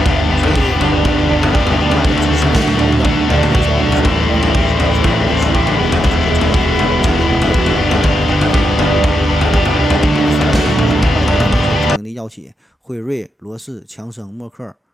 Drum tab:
SD |----------------|----o-----------|----------------|----------------|
T2 |----------------|-----o-o---o----|----------------|----------------|
FT |o--o--o-o--o-o-o|oo-o--o-o-oo---o|o--o--o-o--o-o-o|o--o--o-o--o-o-o|
BD |o---o---o---o---|o---o---o---o---|o---o---o---o---|o---o---o---o---|

SD |----------------|----o-----------|
T2 |----------------|-----o-o---o----|
FT |o--o--o-o--o-o-o|oo-o--o-o-oo---o|
BD |o---o---o---o---|o---o---o---o---|